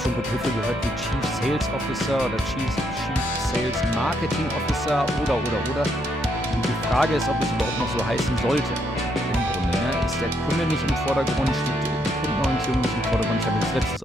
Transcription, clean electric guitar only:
X:1
M:4/4
L:1/8
Q:1/4=155
K:Em
V:1 name="Clean electric guitar"
[A,,E,G,CE] [A,,E,G,CE] [A,,E,G,CE] [A,,E,G,CE] [A,,E,G,CE] [A,,E,G,CE] [A,,E,G,CE] [A,,E,G,CE] | [A,,E,G,CE] [A,,E,G,CE] [A,,E,G,CE] [A,,E,G,CE] [A,,E,G,CE] [A,,E,G,CE] [A,,E,G,CE] [A,,E,G,CE] | [E,G,B,E]2 [E,G,B,E] [E,G,B,E] [E,G,B,E]2 [E,G,B,E] [E,G,B,E] | [D,A,DF]2 [D,A,DF] [D,A,DF] [D,A,DF]2 [D,A,DF] [D,A,DF] |
[A,,E,A,CE]2 [A,,E,A,CE] [A,,E,A,CE] [A,,E,A,CE]2 [A,,E,A,CE] [B,,F,A,DF] | [B,,F,A,DF]2 [B,,F,A,DF] [B,,F,A,DF] [B,,F,A,DF]2 [B,,F,A,DF] [B,,F,A,DF] | [E,B,EG]2 [E,B,EG] [E,B,EG] [E,B,EG]2 [E,B,EG] [E,B,EG] | [D,A,DF]2 [D,A,DF] [D,A,DF] [D,A,DF]2 [D,A,DF] [D,A,DF] |
[A,,E,A,CE]2 [A,,E,A,CE] [A,,E,A,CE] [A,,E,A,CE]2 [A,,E,A,CE] [E,G,B,E] |]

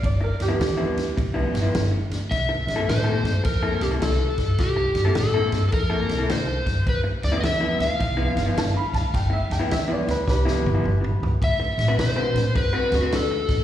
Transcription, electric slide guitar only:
X:1
M:4/4
L:1/16
Q:"Swing" 1/4=105
K:Gmix
V:1 name="Electric slide guitar"
d2 z12 z2 | e4 c4 _B2 G2 A4 | G4 A3- A/2 A/2 _B4 c4 | B2 d3/2 _e/2 =e2 f8- f2- |
f2 z12 z2 | e4 c4 B2 ^F2 A4 |]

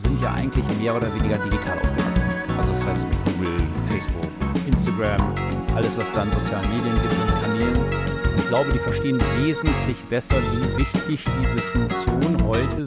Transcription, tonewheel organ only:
X:1
M:4/4
L:1/16
Q:"Swing 16ths" 1/4=94
K:F#mix
V:1 name="Tonewheel organ"
F6 =A2 B2 c4- c F- | F3 z12 z | F6 =A2 ^A2 =A4 ^A2- | A12 z4 |
=A2 ^A2 A2 A4 F2 E4 |]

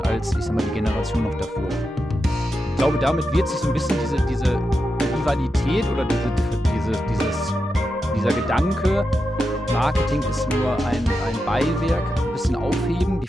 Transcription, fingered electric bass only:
X:1
M:4/4
L:1/16
Q:1/4=109
K:Bbmix
V:1 name="Fingered electric bass" clef=bass
A,,,3 E,,3 A,,,2 E,, D,, z C,, B,,, z D,, E,, | B,,,3 F,,, B,,,2 D,,3 z B,,, D,,3 A,,,2 | B,,,6 C,,2 B,,,2 C,,2 B,,,3 A,,, | E,,3 B,,, E,,2 G,,3 z E,, G,, D,,2 E,,2 |
A,,,6 B,,,2 A,,,2 G,,,2 G,,,2 F,,,2 | G,,,2 z G,,, B,,,2 B,,,3 z A,,, G,,, B,,,2 A,,,2 |]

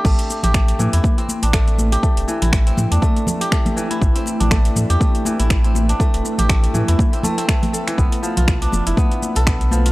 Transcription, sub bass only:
X:1
M:4/4
L:1/16
Q:"Swing 16ths" 1/4=121
K:Am
V:1 name="Sub bass" clef=bass
A,,, z2 A,,,2 z A,, E,, z3 A,,,4 z | z E,,, z A,,,2 z A,, E,, z8 | A,,, z2 A,,,2 z A,, E,, z3 A,,,4 z | z E,,, z A,,,2 z A,, E,, z8 |
B,,, z2 B,,,2 z F,,, F,,, z3 B,,,4 z |]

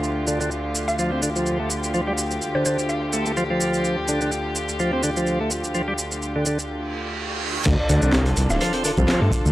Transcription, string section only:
X:1
M:4/4
L:1/8
Q:"Swing 16ths" 1/4=126
K:Dm
V:1 name="String section"
[D,,D,FG]8- | [D,,D,FG]8- | [D,,D,FG]8- | [D,,D,FG]8 |
[D,DFA]8 |]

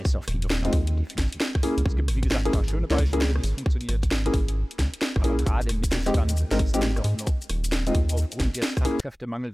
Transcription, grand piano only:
X:1
M:4/4
L:1/16
Q:"Swing 16ths" 1/4=133
K:Ab
V:1 name="Grand piano"
z4 z [A,CEF] z8 [B,D_FA] z | z4 z [B,D_FA] z3 [B,DFd] z [B,DFA] z4 | z4 z [B,D_FA] z8 [B,DFA] z | z4 z [A,CEG] z3 [A,CEB] z [A,CEG] z4 |
z4 z [A,CEF] z8 [B,D_FA] z |]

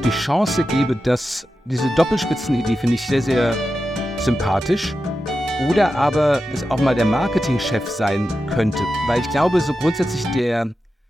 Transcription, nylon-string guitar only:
X:1
M:4/4
L:1/8
Q:1/4=138
K:D
V:1 name="Nylon-string guitar"
[A,DE] z [A,DE] [A,DE] z4 | [D,A,CF]2 [D,A,CF]2 z2 [D,A,CF] [A,CF] | [D,G,DE]2 [D,G,DE]2 z2 [D,G,DE] [G,DE] | [D,A,CF]2 [D,A,CF]2 z2 [D,A,CF] [A,CF] |
[D,G,DE]2 [D,G,DE]2 z2 [D,G,DE] [G,DE] | [D,A,CF]2 [D,A,CF]2 z2 [D,A,CF] [A,CF] |]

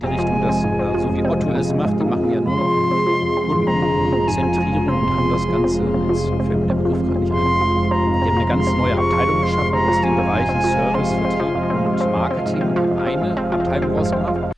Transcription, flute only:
X:1
M:4/4
L:1/16
Q:1/4=99
K:Fm
V:1 name="Flute"
a8 z8 | c'8 b4 a4 | c'6 z8 z2 | c'4 b4 c'3 d'3 c'2 |
b2 a6 c'6 z2 | z16 |]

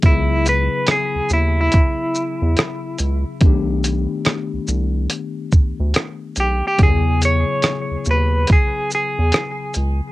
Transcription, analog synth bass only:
X:1
M:4/4
L:1/16
Q:"Swing 16ths" 1/4=71
K:E
V:1 name="Analog synth bass" clef=bass
C,,3 z2 D,, D,,2 z3 E,, z2 C,, z | B,,,3 z2 =C,, C,,2 z3 =D,, z2 B,,, z | E,,3 z2 D,, D,,2 z3 E,, z2 C,, z |]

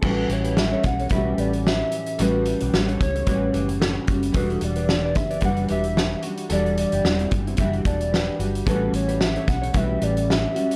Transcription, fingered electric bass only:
X:1
M:4/4
L:1/16
Q:"Swing 16ths" 1/4=111
K:Ador
V:1 name="Fingered electric bass" clef=bass
A,,,2 A,,,4 B,,,2 B,,,2 A,,,4 z2 | A,,,3 B,,, A,,,2 ^C,,2 A,,,2 F,,,4 F,,,2 | E,,,2 E,,,4 F,,,2 F,,,2 E,,,4 z2 | E,,,3 F,,, E,,,2 G,,,2 F,,,2 E,,,4 G,,,2 |
A,,,2 A,,,4 B,,,2 B,,,2 A,,,4 z2 |]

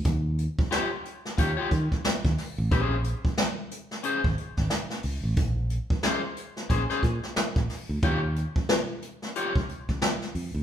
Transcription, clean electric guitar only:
X:1
M:4/4
L:1/16
Q:"Swing 16ths" 1/4=90
K:Bbdor
V:1 name="Clean electric guitar"
z4 [FGd] z3 [FGd] [FGd] z6 | [DAc] z6 z [DAc] z6 z | z4 [DAc] z3 [DAc] [DAc] z6 | [FGd] z6 z [FGd] z6 z |]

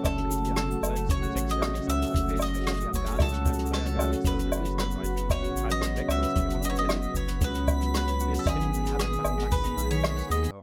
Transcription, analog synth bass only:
X:1
M:4/4
L:1/8
Q:1/4=114
K:F#dor
V:1 name="Analog synth bass" clef=bass
F,,,3 F,,,2 A,,,2 C,, | F,,,3 F,,, C,,3 C,, | F,,,3 F,,,2 A,,,2 C,, | F,,,3 F,,, C,,4 |
G,,,3 G,,,2 B,,,2 D,, |]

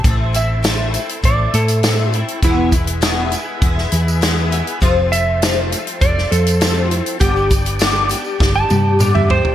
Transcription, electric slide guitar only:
X:1
M:4/4
L:1/16
Q:1/4=100
K:Am
V:1 name="Electric slide guitar"
z2 e6 d2 A4 E2 | E2 z12 z2 | z2 e6 d2 A4 E2 | G2 z6 z a4 e c2 |]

